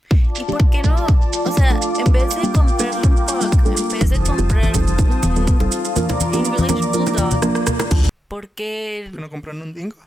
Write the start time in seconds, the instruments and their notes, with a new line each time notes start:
0.11 synth stab F3 A3 D4 F4 A4, analog synth pad F4 D5 A5 D6, kick, shaker
0.24 shaker
0.35 shaker
0.48 synth stab F3 A3 D4 F4 G4, shaker
0.60 kick, shaker
0.73 shaker
0.84 synth stab F3 A3 D4 F4 A4, kick, shaker
0.97 shaker
1.08 synth stab F3 A3 D4 F4 A4, kick, shaker
1.21 shaker
1.33 shaker
1.46 synth stab F3 A3 D4 F4 A4, shaker
1.57 kick, shaker
1.70 synth stab F3 A3 D4 F4 A4, shaker
1.82 shaker
1.95 shaker
2.06 synth stab G3 A#3 D4 F4 A4, analog synth pad A#3 G5, kick, shaker
2.19 shaker
2.31 shaker
2.43 synth stab G3 A#3 D4 F4 G4, shaker
2.55 kick, shaker
2.68 shaker
2.79 synth stab G3 A#3 D4 F4 A4, shaker
2.92 shaker
3.03 synth stab G3 A#3 D4 F4 A4, kick, shaker
3.17 shaker
3.28 shaker
3.41 synth stab G3 A#3 D4 F4 A4, shaker
3.52 kick, shaker
3.65 synth stab G3 A#3 D4 F4 A4, shaker
3.77 shaker
3.90 shaker
4.01 analog synth bass F1, synth stab G3 C4 D#4 F4 A4, analog synth pad F4 C5 A5 D#6, kick, high conga, shaker
4.14 low conga, shaker
4.25 high conga, shaker
4.38 analog synth bass F1, synth stab G3 C4 D#4 F4 G4, shaker
4.50 kick, shaker
4.63 high conga, shaker
4.74 analog synth bass F1, synth stab G3 C4 D#4 F4 A4, kick, low bongo, high conga, shaker
4.87 shaker
4.99 synth stab G3 C4 D#4 F4 A4, kick, shaker
5.12 shaker
5.23 analog synth bass D#1, low bongo, high conga, shaker
5.36 synth stab G3 C4 D#4 F4 A4, shaker
5.47 kick, shaker
5.60 analog synth bass F1, synth stab G3 C4 D#4 F4 A4, high bongo, shaker
5.72 shaker
5.85 shaker
5.96 synth stab F3 A#3 D4 F4 A#4, analog synth pad D5 A#5 D6, high conga, shaker
6.09 high bongo, low conga, shaker
6.20 high conga, shaker
6.33 synth stab F3 A#3 D4 F4 G4, low bongo, shaker
6.45 shaker
6.58 high conga, shaker
6.69 synth stab F3 A#3 D4 F4 A#4, low bongo, high conga, shaker
6.82 shaker
6.94 synth stab F3 A#3 D4 F4 A#4, shaker
7.06 high bongo, shaker
7.17 high conga, low conga, shaker
7.31 low conga, shaker
7.42 synth stab F3 A#3 D4 F4 D5, cross-stick, shaker
7.55 cross-stick, shaker
7.67 cross-stick, low conga, shaker
7.80 cross-stick, high bongo, shaker
7.91 analog synth bass D2, synth stab F3 A3 D4 F4 A4, analog synth pad F4 D5 A5 D6, kick, crash, high conga, shaker
8.04 closed hi-hat, low conga, shaker